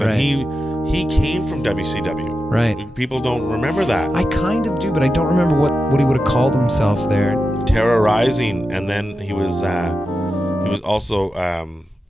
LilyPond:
<<
  \new Staff \with { instrumentName = "Trumpet" } { \time 6/8 \key ees \major \tempo 4. = 78 bes'2. | c''2~ c''8 r8 | g'8 f'4 g'8 c''4 | bes'8 aes'4 g'4. |
c''8 bes'4 aes'8 g'4 | f'4. r4. | \key f \dorian aes'8 g'4 a'8 d''4 | }
  \new Staff \with { instrumentName = "Flugelhorn" } { \time 6/8 \key ees \major g'2. | aes'2~ aes'8 r8 | bes2. | ees'2. |
d'4. c'4. | d'2~ d'16 r8. | \key f \dorian f'4. ees'4. | }
  \new Staff \with { instrumentName = "French horn" } { \time 6/8 \key ees \major ees'2.~ | ees'2~ ees'8 r8 | ees'4. ees'4. | ees'4. ees'4. |
ees'8. d'8. c'4. | d'2~ d'8 r8 | \key f \dorian d'8 d'8 d'8 c'8 c'8 c'8 | }
  \new Staff \with { instrumentName = "Trombone" } { \clef bass \time 6/8 \key ees \major ees2.~ | ees2~ ees8 r8 | bes4. bes4. | c'4. bes4. |
bes4. f4. | f4. f8 g8 aes8 | \key f \dorian f8 f8 f8 ees8 ees8 ees8 | }
  \new Staff \with { instrumentName = "Tuba" } { \clef bass \time 6/8 \key ees \major ees,2.~ | ees,2~ ees,8 r8 | ees,2.~ | ees,2. |
g,,4. aes,,4. | bes,,2~ bes,,8 r8 | \key f \dorian f,4. fis,4. | }
>>